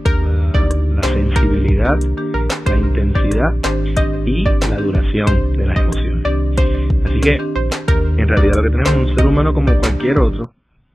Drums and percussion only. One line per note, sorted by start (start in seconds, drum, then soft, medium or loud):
0.06 kick loud
0.06 closed hi-hat medium
0.55 kick medium
0.71 cross-stick medium
0.71 closed hi-hat medium
1.03 snare loud
1.03 clap medium
1.36 kick loud
1.36 closed hi-hat medium
1.68 kick medium
2.01 closed hi-hat medium
2.50 snare loud
2.50 clap medium
2.66 kick loud
2.66 closed hi-hat medium
3.15 kick medium
3.31 cross-stick medium
3.31 closed hi-hat medium
3.64 snare loud
3.64 clap medium
3.97 kick loud
3.97 closed hi-hat medium
4.46 kick medium
4.62 snare loud
4.62 clap loud
4.62 closed hi-hat medium
4.95 kick medium
5.27 kick loud
5.27 closed hi-hat medium
5.76 kick medium
5.92 cross-stick medium
5.92 closed hi-hat medium
6.57 kick loud
6.57 closed hi-hat medium
6.90 kick loud
7.23 cross-stick loud
7.23 snare medium
7.23 closed hi-hat medium
7.72 snare loud
7.72 clap medium
7.88 kick loud
7.88 closed hi-hat medium
8.37 kick loud
8.53 cross-stick medium
8.53 closed hi-hat medium
8.86 snare loud
8.86 clap medium
9.18 kick loud
9.18 closed hi-hat medium
9.67 kick loud
9.84 snare loud
9.84 clap loud
9.84 closed hi-hat medium
10.17 kick medium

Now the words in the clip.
la, sensibilidad, la intensidad y la duración de las emociones. Así que, en realidad lo que tenemos es un ser humano como cualquier otro,